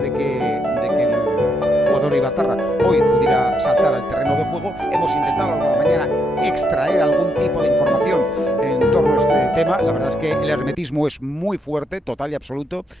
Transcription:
0.00 0.39 D2 medium
0.00 0.14 B4 loud
0.14 0.40 A4 medium
0.40 0.86 F#3 soft
0.40 0.86 A3 soft
0.40 0.86 D4 soft
0.40 0.66 F#5 medium
0.64 0.77 E5 loud
0.77 0.89 C#5 medium
0.89 1.34 F#3 medium
0.89 1.35 A3 medium
0.89 1.35 D4 medium
0.89 1.14 D5 medium
1.13 1.26 C#5 medium
1.26 1.38 A4 medium
1.38 1.87 D2 medium
1.38 1.63 B4 loud
1.62 1.87 D5 loud
1.86 2.32 G3 medium
1.86 2.33 E4 medium
1.86 2.33 G4 medium
1.86 2.12 C#5 loud
2.11 2.58 B4 loud
2.37 2.77 G3 medium
2.37 2.77 E4 medium
2.37 2.78 G4 medium
2.59 2.70 C#5 medium
2.69 2.80 B4 medium
2.80 3.25 C#2 medium
2.80 3.02 A#4 loud
3.00 3.26 A4 loud
3.26 3.73 G3 medium
3.26 3.73 E4 soft
3.26 3.73 G4 medium
3.26 3.52 F#5 loud
3.52 3.65 E5 medium
3.65 3.77 D5 loud
3.77 4.23 G3 medium
3.77 4.23 E4 medium
3.77 4.23 G4 medium
3.77 4.14 C#5 loud
4.13 4.26 E5 medium
4.25 4.79 A1 medium
4.25 4.80 F#5 loud
4.80 5.32 A3 soft
4.80 5.32 D4 soft
4.80 5.32 F#4 soft
4.80 4.94 G5 medium
4.94 5.08 A5 loud
5.08 5.22 F#5 medium
5.23 5.36 G5 medium
5.36 5.86 A1 medium
5.36 5.83 A3 soft
5.36 5.84 C#4 soft
5.36 5.84 E4 soft
5.36 5.49 F#5 medium
5.48 5.61 E5 medium
5.60 5.74 D5 medium
5.74 5.86 C#5 medium
5.85 6.35 D2 medium
5.85 6.11 B4 loud
6.10 6.37 A4 medium
6.37 6.86 A3 medium
6.37 6.86 D4 medium
6.37 6.86 F#4 medium
6.37 6.51 F#5 loud
6.50 6.63 D5 medium
6.63 6.89 E5 loud
6.88 7.33 A3 medium
6.88 7.33 D4 medium
6.88 7.33 F#4 medium
6.88 7.13 D5 loud
7.12 7.37 C#5 loud
7.36 7.86 D2 medium
7.36 7.61 B4 loud
7.60 7.87 D5 loud
7.86 8.32 G3 medium
7.86 8.33 B3 medium
7.86 8.33 E4 medium
7.86 8.00 C#5 loud
8.00 8.13 A4 medium
8.13 8.48 B4 loud
8.36 8.77 G3 medium
8.36 8.78 B3 medium
8.36 8.78 E4 medium
8.47 8.58 C#5 medium
8.58 8.70 A4 medium
8.70 8.81 B4 medium
8.81 9.28 C#2 medium
8.81 8.93 A#4 loud
8.93 9.05 G4 medium
9.05 9.17 A4 loud
9.17 9.30 D5 medium
9.30 9.76 E3 medium
9.30 9.76 G3 medium
9.30 9.76 E4 medium
9.30 9.55 F#5 loud
9.54 9.66 E5 medium
9.66 9.79 C#5 medium
9.79 10.30 A1 medium
9.79 10.27 E3 medium
9.79 10.27 A3 medium
9.79 10.28 E4 soft
9.79 10.05 B4 loud
10.04 10.30 C#5 medium
10.31 10.75 D2 medium
10.31 10.75 C#5 loud

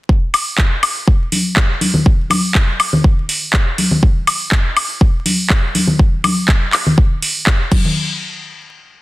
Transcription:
0.09 kick loud
0.34 open hi-hat loud
0.34 high woodblock medium
0.58 kick loud
0.58 clap loud
0.83 open hi-hat medium
0.83 high woodblock medium
1.08 kick loud
1.32 open hi-hat loud
1.32 high conga medium
1.56 kick loud
1.56 clap loud
1.81 open hi-hat medium
1.81 high conga medium
1.94 low conga medium
2.06 kick loud
2.30 open hi-hat loud
2.30 high conga medium
2.30 high woodblock medium
2.55 kick loud
2.55 clap loud
2.80 open hi-hat medium
2.80 high woodblock medium
2.93 low conga medium
3.04 kick loud
3.29 open hi-hat loud
3.53 kick loud
3.53 clap loud
3.78 open hi-hat medium
3.78 high conga medium
3.91 low conga medium
4.03 kick loud
4.27 open hi-hat loud
4.27 high woodblock medium
4.52 kick loud
4.52 clap loud
4.77 open hi-hat medium
4.77 high woodblock medium
5.01 kick loud
5.26 open hi-hat loud
5.26 high conga medium
5.50 kick loud
5.50 clap loud
5.75 open hi-hat loud
5.75 high conga medium
5.87 low conga medium
5.99 kick loud
6.24 open hi-hat loud
6.24 high conga medium
6.24 high woodblock medium
6.48 kick loud
6.48 clap loud
6.73 clap medium
6.73 open hi-hat medium
6.73 high woodblock medium
6.87 low conga medium
6.98 kick loud
7.22 open hi-hat loud
7.47 kick loud
7.47 clap loud
7.71 kick loud
7.71 crash medium
7.71 high conga medium
7.84 low conga medium

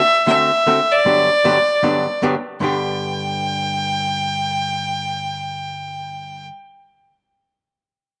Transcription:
0.00 0.25 E5 loud
0.27 0.50 D3 medium
0.27 0.50 A3 medium
0.27 0.50 C4 medium
0.27 0.50 F#4 medium
0.27 0.50 A4 medium
0.27 0.93 E5 loud
0.66 0.78 D3 medium
0.66 0.79 A3 medium
0.66 0.79 C4 medium
0.66 0.79 F#4 medium
0.66 0.79 A4 medium
0.92 2.21 D5 loud
1.05 1.28 G2 soft
1.05 1.28 D3 medium
1.05 1.28 F#3 medium
1.05 1.28 B3 medium
1.05 1.28 D4 medium
1.05 1.28 G4 medium
1.44 1.56 G2 medium
1.44 1.56 D3 medium
1.44 1.56 F#3 medium
1.44 1.56 B3 medium
1.44 1.56 D4 medium
1.44 1.57 G4 medium
1.83 2.05 G2 medium
1.83 2.05 D3 medium
1.83 2.06 F#3 medium
1.83 2.06 B3 medium
1.83 2.06 D4 medium
1.83 2.06 G4 medium
2.22 2.34 G2 medium
2.22 2.34 D3 medium
2.22 2.34 F#3 medium
2.22 2.34 B3 medium
2.22 2.34 D4 medium
2.22 2.35 G4 medium
2.60 6.49 G2 medium
2.60 6.50 D3 medium
2.60 6.51 B3 medium
2.60 6.52 D4 medium
2.60 6.53 G4 medium
2.60 6.45 G5 medium

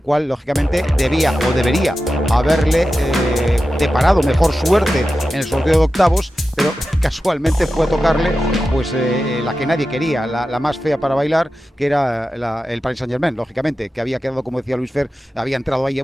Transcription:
0.56 0.76 D2 loud
0.56 5.70 D3 medium
0.56 5.70 A3 medium
0.56 5.70 F4 medium
0.56 kick loud
0.56 closed hi-hat medium
0.77 1.40 D2 medium
0.77 closed hi-hat medium
0.89 kick loud
0.99 closed hi-hat medium
0.99 shaker medium
1.20 open hi-hat medium
1.20 shaker medium
1.42 1.83 D2 medium
1.42 snare loud
1.42 clap medium
1.42 closed hi-hat medium
1.64 closed hi-hat medium
1.75 shaker medium
1.85 closed hi-hat medium
1.97 shaker medium
2.07 2.27 D2 loud
2.07 closed hi-hat medium
2.28 2.91 C2 loud
2.28 kick loud
2.28 closed hi-hat medium
2.50 snare medium
2.50 closed hi-hat medium
2.61 kick loud
2.71 closed hi-hat medium
2.71 shaker medium
2.93 3.35 C2 loud
2.93 kick medium
2.93 open hi-hat medium
2.93 shaker medium
3.15 snare loud
3.15 clap medium
3.15 closed hi-hat medium
3.36 3.56 D2 loud
3.36 closed hi-hat medium
3.36 shaker medium
3.48 kick loud
3.58 3.78 D2 loud
3.58 closed hi-hat medium
3.79 3.99 D2 loud
3.79 closed hi-hat medium
4.01 4.21 D2 loud
4.01 kick loud
4.01 closed hi-hat medium
4.22 4.86 D2 loud
4.22 closed hi-hat medium
4.34 kick loud
4.44 closed hi-hat medium
4.44 shaker medium
4.66 open hi-hat medium
4.66 shaker medium
4.87 5.29 D2 loud
4.87 snare loud
4.87 clap medium
4.87 closed hi-hat medium
5.09 closed hi-hat medium
5.20 shaker medium
5.30 closed hi-hat medium
5.42 shaker medium
5.52 5.72 D2 loud
5.52 closed hi-hat soft
5.74 kick loud
5.74 closed hi-hat medium
5.95 snare medium
5.95 closed hi-hat soft
6.07 kick loud
6.17 closed hi-hat medium
6.17 shaker medium
6.38 kick medium
6.38 open hi-hat medium
6.38 shaker medium
6.60 snare loud
6.60 clap medium
6.60 closed hi-hat medium
6.82 closed hi-hat medium
6.82 shaker medium
6.93 kick loud
7.03 closed hi-hat medium
7.25 closed hi-hat soft
7.46 8.72 D1 loud
7.46 11.17 D3 medium
7.46 11.17 A3 medium
7.46 11.17 F4 medium
7.46 kick loud
7.46 crash medium
8.54 snare medium
8.66 kick medium

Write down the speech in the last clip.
cual lógicamente debía o debería haberle eh, deparado mejor suerte en el sorteo de octavos, pero casualmente fue a tocarle pues eh, la que nadie quería, la, más fea para bailar, que era el Paris Saint Germain, lógicamente, que había quedado, como decía Luis Fer, había entrado ahí